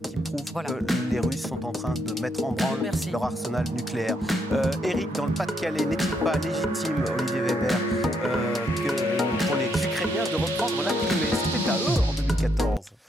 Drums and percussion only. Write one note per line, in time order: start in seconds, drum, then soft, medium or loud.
0.04 kick loud
0.04 closed hi-hat medium
0.16 low conga medium
0.26 closed hi-hat medium
0.38 closed hi-hat medium
0.47 closed hi-hat medium
0.68 closed hi-hat medium
0.81 high conga medium
0.89 snare loud
0.89 closed hi-hat medium
1.11 high conga medium
1.23 kick medium
1.23 closed hi-hat soft
1.23 low conga loud
1.32 closed hi-hat medium
1.44 kick loud
1.53 high conga medium
1.75 kick loud
1.75 closed hi-hat medium
1.87 low conga medium
1.96 closed hi-hat medium
2.08 closed hi-hat medium
2.17 closed hi-hat medium
2.38 closed hi-hat soft
2.51 high conga medium
2.60 snare loud
2.60 closed hi-hat medium
2.93 kick medium
2.93 closed hi-hat medium
2.93 low conga medium
3.02 closed hi-hat medium
3.23 high conga medium
3.45 kick loud
3.45 closed hi-hat medium
3.57 low conga medium
3.66 closed hi-hat medium
3.78 closed hi-hat medium
3.87 closed hi-hat medium
4.09 closed hi-hat soft
4.21 high conga medium
4.30 snare loud
4.30 closed hi-hat medium
4.51 high conga loud
4.63 kick medium
4.63 closed hi-hat soft
4.63 low conga medium
4.72 closed hi-hat medium
4.85 kick loud
4.94 high conga medium
5.15 kick loud
5.15 closed hi-hat medium
5.28 low conga medium
5.36 closed hi-hat soft
5.49 cross-stick medium
5.49 closed hi-hat medium
5.57 closed hi-hat medium
5.79 open hi-hat medium
5.91 high conga medium
6.00 snare loud
6.00 closed hi-hat medium
6.12 cross-stick medium
6.34 kick medium
6.34 cross-stick medium
6.34 closed hi-hat soft
6.34 low conga medium
6.43 closed hi-hat medium
6.64 cross-stick medium
6.64 high conga medium
6.85 kick loud
6.85 closed hi-hat medium
6.97 low conga medium
7.06 closed hi-hat soft
7.19 cross-stick medium
7.19 closed hi-hat medium
7.28 closed hi-hat medium
7.49 open hi-hat medium
7.61 high conga medium
7.70 snare loud
7.70 closed hi-hat medium
7.91 high conga medium
8.04 kick medium
8.04 closed hi-hat medium
8.04 low conga medium
8.13 closed hi-hat medium
8.25 kick loud
8.25 cross-stick medium
8.34 cross-stick medium
8.34 high conga medium
8.55 kick loud
8.55 closed hi-hat medium
8.67 low conga medium
8.77 closed hi-hat medium
8.89 cross-stick medium
8.89 closed hi-hat medium
8.98 closed hi-hat medium
9.19 open hi-hat medium
9.32 high conga medium
9.40 snare loud
9.40 closed hi-hat medium
9.53 cross-stick medium
9.74 kick medium
9.74 cross-stick medium
9.74 closed hi-hat medium
9.74 low conga medium
9.83 closed hi-hat medium
10.04 cross-stick medium
10.04 high conga medium
10.25 kick loud
10.25 closed hi-hat medium
10.38 low conga medium
10.47 closed hi-hat medium
10.59 cross-stick medium
10.59 closed hi-hat medium
10.68 closed hi-hat medium
10.89 open hi-hat medium
11.02 high conga medium
11.11 snare loud
11.11 closed hi-hat medium
11.23 high conga medium
11.32 high conga medium
11.44 kick medium
11.44 closed hi-hat medium
11.44 low conga medium
11.53 high tom medium
11.66 high tom medium
11.87 mid tom medium
11.96 kick loud
11.96 closed hi-hat medium
12.17 closed hi-hat medium
12.30 cross-stick medium
12.30 closed hi-hat medium
12.30 low conga medium
12.38 closed hi-hat medium
12.38 low conga medium
12.60 open hi-hat loud
12.72 high conga medium